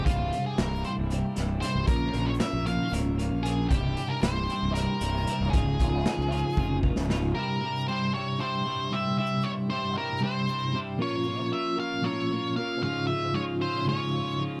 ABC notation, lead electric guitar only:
X:1
M:7/8
L:1/16
Q:1/4=115
K:none
V:1 name="Lead electric guitar"
F3 _A _B2 c2 z4 c2 | _B3 _d e2 f2 z4 _A2 | G3 _B c4 B6 | _A8- A2 z4 |
_B4 c2 _d2 c4 e2 | e2 _d2 c2 _B2 c4 z2 | _d4 e2 f2 d4 f2 | f2 e2 _d2 c2 d4 z2 |]